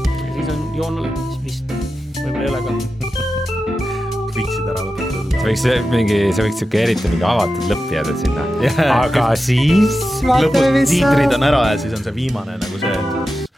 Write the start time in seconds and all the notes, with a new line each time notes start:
Already playing: C2
0.04 E4, kick, ride
0.38 G3 C4 E4
0.49 A1, kick, open hi-hat
0.82 closed hi-hat
1.04 G3 C4 E4
1.16 C2, kick, open hi-hat
1.48 closed hi-hat
1.69 D3 A3 C4 F4, open hi-hat
1.81 D2, kick, open hi-hat
2.14 C2 D4, closed hi-hat
2.35 D3 A3 C4 F4
2.47 A1 F4, kick, open hi-hat
2.68 D3 A3 C4 F4
2.80 closed hi-hat
3.01 G4, open hi-hat
3.13 F1 C5, kick, open hi-hat
3.46 A4, closed hi-hat
3.66 F1 D3 A3 C4 F4
3.79 A1 G4, kick, open hi-hat
4.12 closed hi-hat
4.32 G4, open hi-hat
4.44 A1 A4, kick, open hi-hat
4.77 G1 G4, closed hi-hat
4.98 G3 C4 E4 A4, open hi-hat
5.10 C2 G4, kick, open hi-hat
5.31 E4, kick, ride
5.63 open hi-hat
5.75 E2 G3 C4 E4, kick, open hi-hat
6.08 closed hi-hat
6.29 G3 C4 E4
6.41 A2, kick, open hi-hat
6.74 F#2, snare
6.84 snare
6.96 snare
7.06 F2 F3 A3 C4 E4, kick, crash
7.39 F4, closed hi-hat
7.60 snare, open hi-hat
7.71 C3 G4, kick, open hi-hat
8.04 F3 A3 C4 E4, closed hi-hat
8.25 G#4, kick, ride
8.37 E2 E3 G#3 D4 G4
8.60 E4
8.69 closed hi-hat
8.91 D4
9.02 B1, kick, open hi-hat
9.35 closed hi-hat
9.57 E4
9.68 A1 G3 C4 E4 A4, kick, open hi-hat
10.01 G4, closed hi-hat
10.11 C2
10.21 G1 F4, kick, open hi-hat
10.34 C2 E4, kick, open hi-hat
10.54 G4, snare, ride
10.87 D4, open hi-hat
10.99 B1 F3 A3 D4, kick, open hi-hat
11.32 closed hi-hat
11.52 kick
11.64 E2 E3 C4 D4 G#4, kick, open hi-hat
11.96 closed hi-hat
12.29 A2, kick, ride
12.61 G2, kick, snare, hi-hat pedal, ride
12.82 C4 E4 G4 B4
12.94 E2, kick, ride
13.15 E4
13.27 D2 G4, kick, snare, hi-hat pedal, ride